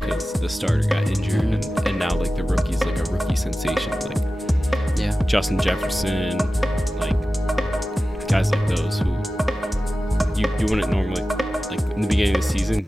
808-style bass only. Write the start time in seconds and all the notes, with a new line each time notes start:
Already playing: G#1
0.68 G#2
2.10 D#1
2.49 G#1
2.58 G#1
4.49 C#2
4.96 G#1
6.55 G#1
7.11 G#1
8.30 G#2
9.72 D#1
10.11 G#1
10.20 G#1
12.11 C#2
12.58 G#1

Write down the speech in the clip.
cuz the starter got injured Mhm. and and now like the rookie's like a rookie sensation like Yeah. Justin Jefferson, like guys like those who you you wouldn't normally like in the beginning of the season,